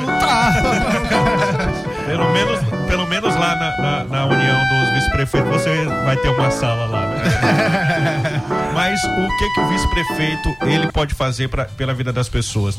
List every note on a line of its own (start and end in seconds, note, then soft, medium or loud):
0.07 0.29 D2 medium
0.07 0.29 D3 medium
0.07 0.29 F#3 medium
0.07 0.29 A3 medium
0.07 0.30 F#4 medium
0.07 0.83 F#5 medium
0.60 0.82 A1 soft
0.60 0.82 A2 soft
0.60 0.82 D3 soft
0.60 0.82 F#3 soft
0.60 0.82 A3 soft
0.60 0.82 F#4 soft
0.88 1.15 D5 medium
1.13 1.35 D2 medium
1.13 1.35 D3 medium
1.13 1.35 F#3 medium
1.13 1.35 A3 medium
1.13 1.36 F#4 medium
1.13 1.50 B4 medium
1.54 1.66 A4 medium
1.65 1.88 A1 soft
1.65 1.88 A2 soft
1.65 1.88 D3 soft
1.65 1.88 F#3 soft
1.65 1.88 A3 soft
1.65 1.88 F#4 soft
1.65 1.85 D5 medium
1.86 1.92 B4 medium
1.94 2.06 A4 medium
1.98 2.05 G#1 soft
2.06 2.12 A1 soft
2.11 2.18 A#1 medium
2.18 2.41 B1 medium
2.18 2.41 B2 medium
2.18 2.40 D3 medium
2.18 2.40 F#3 medium
2.18 2.41 B3 medium
2.18 2.41 F#4 medium
2.18 2.46 B4 medium
2.46 2.57 C#5 medium
2.71 2.94 F#1 soft
2.71 2.94 F#2 soft
2.71 2.93 D3 soft
2.71 2.94 F#3 soft
2.71 2.94 B3 soft
2.71 2.93 F#4 soft
2.71 3.13 D5 medium
3.14 3.19 E5 medium
3.25 3.47 B1 medium
3.25 3.47 B2 medium
3.25 3.47 D3 medium
3.25 3.47 F#3 medium
3.25 3.47 B3 medium
3.25 3.47 F#4 medium
3.25 4.01 F#5 medium
3.78 4.00 F#1 soft
3.78 4.00 F#2 medium
3.78 4.00 D3 soft
3.78 4.00 F#3 soft
3.78 4.00 B3 soft
3.78 4.00 F#4 soft
4.11 4.17 G#1 soft
4.17 4.24 A1 medium
4.24 4.30 A#1 medium
4.30 4.52 B1 medium
4.30 4.52 B2 medium
4.30 4.52 E3 medium
4.30 4.52 G3 medium
4.30 4.52 B3 medium
4.30 4.52 G4 medium
4.30 5.11 G5 loud
4.81 5.04 B1 medium
4.81 5.04 B2 soft
4.81 5.04 E3 soft
4.81 5.04 G3 soft
4.81 5.04 B3 soft
4.81 5.04 G4 soft
5.11 5.22 E5 medium
5.33 5.56 B1 medium
5.33 5.56 B2 medium
5.33 5.56 E3 medium
5.33 5.56 G3 medium
5.33 5.56 B3 medium
5.33 5.56 G4 medium
5.33 5.42 C#5 medium
5.44 5.50 B4 medium
5.50 5.73 C#5 medium
5.76 5.81 B4 medium
5.86 6.08 B1 medium
5.86 6.08 B2 soft
5.86 6.08 E3 soft
5.86 6.09 G3 soft
5.86 6.09 B3 soft
5.86 6.08 G4 soft
5.86 6.12 E5 medium
6.15 6.38 B4 medium
6.37 6.61 A1 medium
6.37 6.61 A2 medium
6.37 6.60 E3 medium
6.37 6.60 A3 medium
6.37 6.61 C#4 medium
6.37 6.61 A4 medium
6.42 6.53 C#5 medium
6.68 6.91 D5 medium
6.92 7.14 E1 soft
6.92 7.14 E2 soft
6.92 7.14 E3 soft
6.92 7.14 A3 soft
6.92 7.14 C#4 soft
6.92 7.14 A4 soft
6.92 7.34 E5 medium
7.35 7.40 F#5 medium
7.43 7.66 A1 medium
7.43 7.66 A2 medium
7.43 7.66 E3 medium
7.43 7.66 A3 medium
7.43 7.66 C#4 medium
7.43 7.66 A4 medium
7.47 8.21 G5 medium
7.96 8.19 E1 soft
7.96 8.19 E2 soft
7.96 8.19 E3 soft
7.96 8.19 A3 soft
7.96 8.19 C#4 soft
7.96 8.19 A4 soft
8.30 8.37 B1 soft
8.36 8.43 C2 medium
8.44 8.50 C#2 medium
8.50 8.73 D2 medium
8.50 8.73 D3 medium
8.50 8.73 F#3 medium
8.50 8.73 A3 medium
8.50 8.73 D4 medium
8.50 8.73 A4 medium
8.50 8.64 E5 medium
8.78 9.27 F#5 medium
9.03 9.26 A1 medium
9.03 9.26 A2 soft
9.03 9.26 F#3 soft
9.03 9.26 A3 soft
9.03 9.26 D4 soft
9.03 9.26 A4 soft
9.29 10.11 B5 medium
9.57 9.79 D2 medium
9.57 9.79 D3 medium
9.57 9.79 F#3 medium
9.57 9.79 A3 medium
9.57 9.79 D4 medium
9.57 9.79 A4 medium
10.07 10.31 A1 medium
10.07 10.31 A2 soft
10.07 10.31 F#3 soft
10.07 10.31 A3 soft
10.07 10.32 D4 soft
10.07 10.32 A4 soft
10.07 10.57 A5 medium
10.60 10.84 E2 medium
10.60 10.84 E3 medium
10.60 10.83 G3 medium
10.60 10.84 B3 medium
10.60 10.84 G4 medium
10.60 10.64 G5 medium
10.70 10.76 A5 medium
10.74 10.87 G5 medium